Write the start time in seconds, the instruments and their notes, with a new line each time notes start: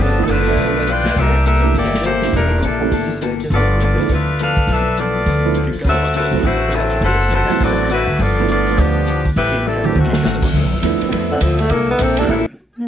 Already playing: upright bass G1
0.00 hollow-body jazz guitar G2 F3 B3 E4, saxophone section F3 B3 D4 A4
0.17 upright piano F3 A3 B3 D4 E4
0.23 saxophone section A4
0.27 upright bass F#1, hollow-body jazz guitar G2 F3 B3 E4, saxophone section A3 D4 F4 B4, closed hi-hat
0.45 upright piano F3 A3 B3 D4 E5, open hi-hat
0.57 upright bass B1, hollow-body jazz guitar G2 F3 B3 E4, kick, open hi-hat
0.87 hollow-body jazz guitar G2 F3 B3 E4, saxophone section F4 B4 D5 G5, closed hi-hat
1.06 snare, open hi-hat
1.15 upright bass C2, hollow-body jazz guitar C3 A#3 E4 A4, saxophone section D4 G4 A#4 E5, kick, open hi-hat
1.45 hollow-body jazz guitar C3 A#3 E4 A4, saxophone section D4 G4 A#4 E5, closed hi-hat
1.63 upright piano G3 A3 A#3 D4 E4
1.74 upright bass G1, hollow-body jazz guitar C3 A#3 E4 A4, saxophone section A#3 E4 G4 D5, kick, open hi-hat
1.84 snare
1.94 snare
2.03 hollow-body jazz guitar C3 A#3 E4 A4, saxophone section A#3 E4 G4 C5, closed hi-hat
2.21 upright piano G3 A3 A#3 D4 E4, snare, open hi-hat
2.33 upright bass E1, hollow-body jazz guitar C3 A#3 E4 A4, saxophone section G3 D4 E4 A#4, kick, open hi-hat
2.62 upright bass A#1, hollow-body jazz guitar C3 A#3 E4 A4, saxophone section G3 D4 E4 A4, closed hi-hat
2.80 upright piano G3 A3 A#3 D4 E4
2.91 upright bass G1, hollow-body jazz guitar C3 A#3 E4 A4, kick, open hi-hat
3.21 hollow-body jazz guitar C3 A#3 E4 A4, closed hi-hat
3.40 open hi-hat
3.50 upright bass G1, hollow-body jazz guitar G2 F3 B3 E4, saxophone section B3 F4 A4 D5, kick, open hi-hat
3.80 hollow-body jazz guitar G2 F3 B3 E4, saxophone section B3 F4 A4 D5, closed hi-hat
3.98 upright bass D2, upright piano F3 A3 B3 D4 E4, open hi-hat
4.09 upright bass D2, hollow-body jazz guitar G2 F3 B3, saxophone section D4 F4 B4, kick, open hi-hat
4.13 saxophone section A3, hollow-body jazz guitar E4
4.39 hollow-body jazz guitar G2 F3 B3 E4, saxophone section D4 A4 B4 F5, closed hi-hat
4.56 kick, open hi-hat
4.67 upright bass B1, hollow-body jazz guitar G2 F3 B3, saxophone section B4 E5, kick, open hi-hat
4.71 saxophone section D4 A4, hollow-body jazz guitar E4
4.97 hollow-body jazz guitar G2 F3 B3 E4, saxophone section B3 F4 A4 D5, closed hi-hat
5.26 upright bass D2, hollow-body jazz guitar G2 F3 B3 E4, kick, open hi-hat
5.45 upright piano F3 A3 B3 D4 E4
5.54 hollow-body jazz guitar G2 F3 B3 E4, closed hi-hat
5.73 muted upright bass stroke, open hi-hat
5.84 upright bass D2, hollow-body jazz guitar D3 C4 F#4 B4, saxophone section C4 F#4 A4 E5, kick, open hi-hat
6.13 hollow-body jazz guitar D3 C4 F#4 B4, saxophone section C4 F#4 A4 E5, closed hi-hat
6.31 upright bass C2, upright piano F#3 A3 B3 C4 E4, open hi-hat
6.43 upright bass A1, hollow-body jazz guitar D3 C4 F#4 B4, saxophone section A3 E4 F#4 C5, kick, open hi-hat
6.72 hollow-body jazz guitar D3 C4 F#4 B4, saxophone section F#3 C4 E4 A4, closed hi-hat
6.90 open hi-hat
7.01 upright bass F#1, hollow-body jazz guitar D3 C4 F#4 B4, saxophone section E4 A4 C5 F#5, kick, open hi-hat
7.31 hollow-body jazz guitar D3 C4 F#4 B4, saxophone section E4 A4 C5 F#5, closed hi-hat
7.49 upright piano F#3 A3 B3 C4 E4, muted upright bass stroke, open hi-hat
7.60 upright bass A1, hollow-body jazz guitar D3 C4 F#4 B4, saxophone section C4 F#4 A4 D5, kick, open hi-hat
7.90 hollow-body jazz guitar D3 C4 F#4 B4, saxophone section A3 E4 F#4 B4, closed hi-hat
8.07 upright bass D2
8.19 upright bass G1, hollow-body jazz guitar G2 F3 B3 E4, saxophone section B3 F4 A4 D5, kick, open hi-hat
8.39 upright piano F3 A3 B3 D4 E4
8.48 hollow-body jazz guitar G2 F3 B3 E4, saxophone section B3 F4 A4 D5, closed hi-hat
8.67 upright piano F3 A3 B3 D4 F4, open hi-hat
8.78 upright bass D2, hollow-body jazz guitar G2 F3 B3 E4, saxophone section F3 B3 D4 G4, kick, open hi-hat
9.07 hollow-body jazz guitar G2 F3 B3 E4, closed hi-hat
9.25 kick, open hi-hat
9.36 upright bass A1, hollow-body jazz guitar A2 G3 C4 E4, saxophone section A3 E4 G4 B4, kick, open hi-hat
9.66 hollow-body jazz guitar A2 G3 C4 E4, saxophone section G3 C4 E4 A4
9.84 saxophone section E3 A3 C4 G4, upright piano F#3 A3 C4 D4 E4, mid tom
9.95 upright bass D2, hollow-body jazz guitar D3 A3 C4 F#4, saxophone section D3 A3 C4 F#4, mid tom
10.13 snare
10.23 upright bass A1, hollow-body jazz guitar D3 A3 C4 F#4, snare
10.42 kick, crash
10.53 upright bass D2, hollow-body jazz guitar G2 F3 B3, saxophone section F3 B3 A4 E5, kick
10.58 hollow-body jazz guitar E4
10.64 upright bass B1
10.73 upright bass G1
10.82 upright bass E2, hollow-body jazz guitar G2 F3 B3 E4, upright piano F3 A3 B3 D4 E4, kick, hi-hat pedal, ride
11.01 muted upright bass stroke, ride
11.11 upright bass F2, hollow-body jazz guitar G2 F3 B3 E4, kick, ride
11.32 tenor saxophone D3
11.41 upright bass D2, hollow-body jazz guitar G2 F3 B3 E4, tenor saxophone F3, kick, hi-hat pedal, ride
11.59 tenor saxophone A3, ride
11.69 upright bass C2, hollow-body jazz guitar C3 A#3 E4 A4, tenor saxophone A#3, saxophone section D4 A#4, kick, ride
11.90 tenor saxophone B3
11.99 upright bass A#1, hollow-body jazz guitar C3 A#3 E4 A4, tenor saxophone C4, kick, hi-hat pedal, ride
12.17 upright piano G3 A3 A#3 D4 E4, tenor saxophone D4, ride
12.29 upright bass A1, hollow-body jazz guitar C3 A#3 E4 A4, tenor saxophone E4, kick